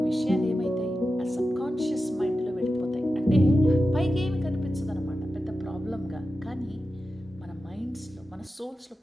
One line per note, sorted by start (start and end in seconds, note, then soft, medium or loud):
0.00 3.41 B2 soft
0.00 0.28 F#3 soft
0.00 1.01 B3 soft
0.00 1.79 D#4 soft
0.00 1.39 F#4 soft
0.00 1.74 D#5 soft
0.00 1.74 B5 medium
0.29 3.40 F#3 soft
0.64 3.40 C#5 soft
1.01 2.60 B3 soft
1.39 2.18 F#4 soft
1.79 3.01 D#4 soft
2.20 3.41 F#4 soft
2.61 3.43 B3 soft
3.03 3.44 D#4 soft
3.27 6.64 B1 soft
3.35 6.72 F#2 soft
3.42 6.80 C#3 soft
3.50 6.87 F#3 soft
3.57 6.94 D#4 soft
3.65 7.02 B4 soft